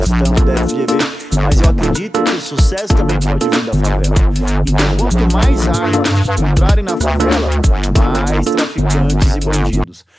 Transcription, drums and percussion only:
0.06 shaker medium
0.25 closed hi-hat medium
0.25 shaker soft
0.37 kick loud
0.37 closed hi-hat medium
0.37 shaker soft
0.57 cross-stick medium
0.57 closed hi-hat soft
0.57 shaker soft
0.69 shaker medium
0.88 closed hi-hat medium
0.88 shaker soft
1.01 snare loud
1.01 closed hi-hat medium
1.01 shaker soft
1.20 shaker soft
1.32 shaker medium
1.52 kick medium
1.52 closed hi-hat medium
1.52 shaker soft
1.64 kick loud
1.64 closed hi-hat medium
1.64 shaker soft
1.83 closed hi-hat soft
1.83 shaker soft
1.95 cross-stick medium
1.95 shaker medium
2.15 cross-stick medium
2.15 closed hi-hat medium
2.15 shaker soft
2.27 snare loud
2.27 closed hi-hat medium
2.27 shaker soft
2.46 closed hi-hat soft
2.46 shaker soft
2.58 kick loud
2.58 shaker medium
2.78 closed hi-hat medium
2.78 shaker soft
2.90 kick loud
2.90 closed hi-hat medium
2.90 shaker soft
3.09 cross-stick medium
3.09 closed hi-hat soft
3.09 shaker soft
3.22 shaker medium
3.41 closed hi-hat medium
3.41 shaker soft
3.53 snare loud
3.53 closed hi-hat medium
3.53 shaker soft
3.73 shaker soft
3.85 shaker medium
4.04 closed hi-hat medium
4.04 shaker soft
4.16 kick loud
4.16 closed hi-hat medium
4.16 shaker soft
4.36 closed hi-hat soft
4.36 shaker soft
4.48 shaker medium
4.67 closed hi-hat medium
4.67 shaker soft
4.79 snare loud
4.79 closed hi-hat medium
4.79 shaker soft
4.99 closed hi-hat soft
4.99 shaker soft
5.11 shaker medium
5.30 closed hi-hat medium
5.30 shaker soft
5.42 kick loud
5.42 closed hi-hat medium
5.42 shaker soft
5.62 cross-stick medium
5.62 closed hi-hat soft
5.62 shaker soft
5.74 shaker medium
5.93 closed hi-hat medium
5.93 shaker soft
6.05 snare loud
6.05 closed hi-hat medium
6.05 shaker soft
6.25 shaker soft
6.37 shaker medium
6.57 kick medium
6.57 closed hi-hat soft
6.57 shaker soft
6.69 kick loud
6.69 closed hi-hat medium
6.88 closed hi-hat soft
6.88 shaker soft
7.01 cross-stick soft
7.01 shaker medium
7.20 cross-stick soft
7.20 closed hi-hat medium
7.20 shaker soft
7.32 snare loud
7.32 closed hi-hat medium
7.32 shaker soft
7.52 closed hi-hat soft
7.52 shaker soft
7.64 kick loud
7.64 shaker medium
7.83 closed hi-hat medium
7.83 shaker soft
7.95 kick loud
7.95 closed hi-hat medium
7.95 shaker soft
8.15 cross-stick medium
8.15 closed hi-hat soft
8.15 shaker soft
8.27 shaker medium
8.47 closed hi-hat medium
8.47 shaker soft
8.59 snare loud
8.59 closed hi-hat medium
8.59 shaker soft
8.78 shaker soft
8.90 shaker medium
9.10 closed hi-hat medium
9.10 shaker soft
9.22 kick loud
9.22 closed hi-hat medium
9.22 shaker soft
9.41 closed hi-hat soft
9.41 shaker soft
9.53 shaker medium
9.73 shaker soft

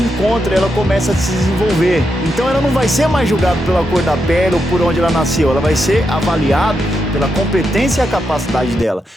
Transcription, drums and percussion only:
0.00 crash medium
0.28 snare soft
0.56 snare loud
0.56 tambourine medium
0.56 crash medium
0.85 kick medium
1.13 kick loud
1.13 crash medium
1.41 kick medium
1.69 snare loud
1.69 tambourine loud
1.69 crash medium
1.98 kick medium
2.26 crash medium
2.55 snare soft
2.82 snare loud
2.82 tambourine loud
2.82 crash medium
3.11 kick medium
3.39 kick loud
3.39 crash medium
3.67 kick medium
3.96 snare loud
3.96 tambourine loud
3.96 crash medium
4.11 snare soft
4.24 kick medium
4.52 crash medium
4.81 snare soft
5.08 snare loud
5.08 tambourine loud
5.08 crash medium
5.37 kick medium
5.65 kick loud
5.65 crash medium
5.94 kick medium
6.22 snare loud
6.22 tambourine loud
6.22 crash medium
6.50 kick medium
6.80 snare medium
6.93 snare medium
7.22 snare medium
7.36 snare medium
7.36 tambourine loud
7.64 snare loud
7.78 snare loud
7.91 kick loud
7.91 open hi-hat medium
7.91 crash loud
8.48 snare loud
8.48 open hi-hat medium
8.77 kick medium

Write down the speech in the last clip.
encontra e ela começa a se desenvolver. Então, ela não vai ser mais julgada pela cor da pele ou por onde ela nasceu, ela vai ser avaliado pela competência e a capacidade dela.